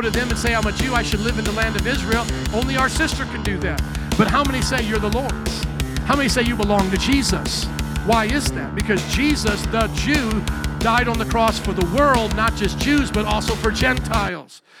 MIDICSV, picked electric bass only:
0, 0, Header, 1, 2, 480
1, 0, Start_track
1, 0, Tempo, 333519
1, 1631, Time_signature, 4, 2, 24, 8
1, 20568, End_track
2, 0, Start_track
2, 0, Title_t, "Picked electric bass"
2, 0, Program_c, 0, 34
2, 0, Note_on_c, 0, 38, 78
2, 146, Note_off_c, 0, 38, 0
2, 200, Note_on_c, 0, 38, 86
2, 388, Note_off_c, 0, 38, 0
2, 435, Note_on_c, 0, 38, 94
2, 624, Note_off_c, 0, 38, 0
2, 672, Note_on_c, 0, 38, 91
2, 862, Note_off_c, 0, 38, 0
2, 905, Note_on_c, 0, 38, 90
2, 1098, Note_off_c, 0, 38, 0
2, 1150, Note_on_c, 0, 50, 89
2, 1530, Note_off_c, 0, 50, 0
2, 1612, Note_on_c, 0, 38, 103
2, 1809, Note_off_c, 0, 38, 0
2, 1853, Note_on_c, 0, 38, 88
2, 2049, Note_off_c, 0, 38, 0
2, 2096, Note_on_c, 0, 38, 83
2, 2291, Note_off_c, 0, 38, 0
2, 2331, Note_on_c, 0, 38, 98
2, 2527, Note_off_c, 0, 38, 0
2, 2570, Note_on_c, 0, 38, 87
2, 2766, Note_off_c, 0, 38, 0
2, 2814, Note_on_c, 0, 41, 87
2, 3009, Note_off_c, 0, 41, 0
2, 3057, Note_on_c, 0, 38, 88
2, 3250, Note_off_c, 0, 38, 0
2, 3301, Note_on_c, 0, 48, 103
2, 3493, Note_off_c, 0, 48, 0
2, 3538, Note_on_c, 0, 38, 106
2, 3731, Note_off_c, 0, 38, 0
2, 3782, Note_on_c, 0, 38, 84
2, 3973, Note_off_c, 0, 38, 0
2, 4021, Note_on_c, 0, 38, 73
2, 4212, Note_off_c, 0, 38, 0
2, 4258, Note_on_c, 0, 38, 96
2, 4450, Note_off_c, 0, 38, 0
2, 4495, Note_on_c, 0, 38, 98
2, 4688, Note_off_c, 0, 38, 0
2, 4727, Note_on_c, 0, 38, 91
2, 4923, Note_off_c, 0, 38, 0
2, 4974, Note_on_c, 0, 50, 90
2, 5358, Note_off_c, 0, 50, 0
2, 5446, Note_on_c, 0, 38, 94
2, 5674, Note_off_c, 0, 38, 0
2, 5682, Note_on_c, 0, 38, 70
2, 5921, Note_off_c, 0, 38, 0
2, 5927, Note_on_c, 0, 38, 83
2, 6154, Note_off_c, 0, 38, 0
2, 6163, Note_on_c, 0, 38, 91
2, 6401, Note_off_c, 0, 38, 0
2, 6414, Note_on_c, 0, 38, 93
2, 6638, Note_off_c, 0, 38, 0
2, 6646, Note_on_c, 0, 38, 89
2, 6877, Note_off_c, 0, 38, 0
2, 6886, Note_on_c, 0, 38, 73
2, 7123, Note_off_c, 0, 38, 0
2, 7137, Note_on_c, 0, 38, 97
2, 7366, Note_off_c, 0, 38, 0
2, 7374, Note_on_c, 0, 38, 108
2, 7608, Note_off_c, 0, 38, 0
2, 7621, Note_on_c, 0, 38, 84
2, 7852, Note_off_c, 0, 38, 0
2, 7863, Note_on_c, 0, 38, 84
2, 8092, Note_off_c, 0, 38, 0
2, 8099, Note_on_c, 0, 38, 93
2, 8331, Note_off_c, 0, 38, 0
2, 8349, Note_on_c, 0, 48, 85
2, 8576, Note_off_c, 0, 48, 0
2, 8591, Note_on_c, 0, 38, 96
2, 8809, Note_off_c, 0, 38, 0
2, 8817, Note_on_c, 0, 38, 74
2, 9050, Note_off_c, 0, 38, 0
2, 9057, Note_on_c, 0, 38, 103
2, 9290, Note_off_c, 0, 38, 0
2, 9303, Note_on_c, 0, 38, 92
2, 9527, Note_off_c, 0, 38, 0
2, 9536, Note_on_c, 0, 38, 85
2, 9762, Note_off_c, 0, 38, 0
2, 9770, Note_on_c, 0, 38, 82
2, 10007, Note_off_c, 0, 38, 0
2, 10019, Note_on_c, 0, 38, 93
2, 10247, Note_off_c, 0, 38, 0
2, 10255, Note_on_c, 0, 38, 92
2, 10486, Note_off_c, 0, 38, 0
2, 10495, Note_on_c, 0, 38, 86
2, 10730, Note_off_c, 0, 38, 0
2, 10738, Note_on_c, 0, 38, 83
2, 10972, Note_off_c, 0, 38, 0
2, 10980, Note_on_c, 0, 38, 88
2, 11213, Note_off_c, 0, 38, 0
2, 11221, Note_on_c, 0, 38, 101
2, 11446, Note_off_c, 0, 38, 0
2, 11454, Note_on_c, 0, 38, 86
2, 11690, Note_off_c, 0, 38, 0
2, 11699, Note_on_c, 0, 38, 73
2, 11933, Note_off_c, 0, 38, 0
2, 11939, Note_on_c, 0, 38, 93
2, 12173, Note_off_c, 0, 38, 0
2, 12179, Note_on_c, 0, 48, 81
2, 12413, Note_off_c, 0, 48, 0
2, 12419, Note_on_c, 0, 38, 79
2, 12653, Note_off_c, 0, 38, 0
2, 12668, Note_on_c, 0, 38, 80
2, 12885, Note_off_c, 0, 38, 0
2, 12893, Note_on_c, 0, 38, 93
2, 13130, Note_off_c, 0, 38, 0
2, 13143, Note_on_c, 0, 38, 100
2, 13375, Note_off_c, 0, 38, 0
2, 13396, Note_on_c, 0, 38, 73
2, 13622, Note_off_c, 0, 38, 0
2, 13629, Note_on_c, 0, 38, 78
2, 13859, Note_off_c, 0, 38, 0
2, 13870, Note_on_c, 0, 38, 96
2, 14099, Note_off_c, 0, 38, 0
2, 14115, Note_on_c, 0, 38, 87
2, 14342, Note_off_c, 0, 38, 0
2, 14361, Note_on_c, 0, 38, 96
2, 14585, Note_off_c, 0, 38, 0
2, 14598, Note_on_c, 0, 38, 79
2, 14824, Note_off_c, 0, 38, 0
2, 14845, Note_on_c, 0, 38, 91
2, 15067, Note_off_c, 0, 38, 0
2, 15081, Note_on_c, 0, 38, 90
2, 15305, Note_off_c, 0, 38, 0
2, 15318, Note_on_c, 0, 38, 79
2, 15544, Note_off_c, 0, 38, 0
2, 15561, Note_on_c, 0, 38, 87
2, 15786, Note_off_c, 0, 38, 0
2, 15807, Note_on_c, 0, 38, 98
2, 16029, Note_off_c, 0, 38, 0
2, 16047, Note_on_c, 0, 48, 82
2, 16269, Note_off_c, 0, 48, 0
2, 16283, Note_on_c, 0, 38, 79
2, 16507, Note_off_c, 0, 38, 0
2, 16521, Note_on_c, 0, 38, 87
2, 16746, Note_off_c, 0, 38, 0
2, 16763, Note_on_c, 0, 38, 90
2, 16987, Note_off_c, 0, 38, 0
2, 16998, Note_on_c, 0, 38, 104
2, 17225, Note_off_c, 0, 38, 0
2, 17239, Note_on_c, 0, 38, 80
2, 17465, Note_off_c, 0, 38, 0
2, 17487, Note_on_c, 0, 38, 83
2, 17709, Note_off_c, 0, 38, 0
2, 17723, Note_on_c, 0, 38, 96
2, 17947, Note_off_c, 0, 38, 0
2, 17957, Note_on_c, 0, 38, 92
2, 18184, Note_off_c, 0, 38, 0
2, 18194, Note_on_c, 0, 38, 87
2, 18423, Note_off_c, 0, 38, 0
2, 18438, Note_on_c, 0, 38, 92
2, 18665, Note_off_c, 0, 38, 0
2, 18679, Note_on_c, 0, 38, 96
2, 18905, Note_off_c, 0, 38, 0
2, 18920, Note_on_c, 0, 38, 90
2, 19146, Note_off_c, 0, 38, 0
2, 19158, Note_on_c, 0, 38, 84
2, 19385, Note_off_c, 0, 38, 0
2, 19405, Note_on_c, 0, 38, 76
2, 19629, Note_off_c, 0, 38, 0
2, 19637, Note_on_c, 0, 38, 93
2, 19864, Note_off_c, 0, 38, 0
2, 19874, Note_on_c, 0, 48, 87
2, 20098, Note_off_c, 0, 48, 0
2, 20106, Note_on_c, 0, 38, 87
2, 20338, Note_off_c, 0, 38, 0
2, 20352, Note_on_c, 0, 38, 83
2, 20568, Note_off_c, 0, 38, 0
2, 20568, End_track
0, 0, End_of_file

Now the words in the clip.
to them and say, I'm a Jew, I should live in the land of Israel. Only our sister can do that. But how many say you're the Lord's? How many say you belong to Jesus? Why is that? Because Jesus, the Jew, died on the cross for the world, not just Jews, but also for Gentiles.